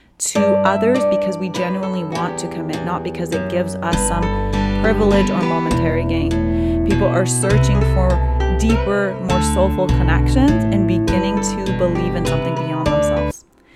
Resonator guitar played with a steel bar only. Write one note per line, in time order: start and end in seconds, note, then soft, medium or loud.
0.36 0.63 D5 medium
0.66 0.94 E5 medium
0.94 1.56 D5 medium
1.54 1.82 B4 medium
1.83 2.12 A4 medium
2.12 3.58 G4 medium
3.92 4.23 B4 medium
4.22 4.84 A4 medium
4.84 5.11 G4 medium
5.14 5.41 B4 medium
5.43 6.57 B4 medium
7.43 7.50 A4 medium
7.50 7.73 B4 medium
7.75 7.81 G#4 medium
7.81 8.36 A4 medium
8.40 8.70 G4 medium
8.69 9.16 B4 medium
9.16 9.29 A4 medium
9.30 10.74 A4 medium
11.07 11.38 B4 medium
11.37 11.95 A4 medium
11.95 12.27 G4 medium
12.25 12.55 B4 medium
12.56 12.86 B4 medium
12.86 13.17 D5 medium
13.16 13.31 B4 medium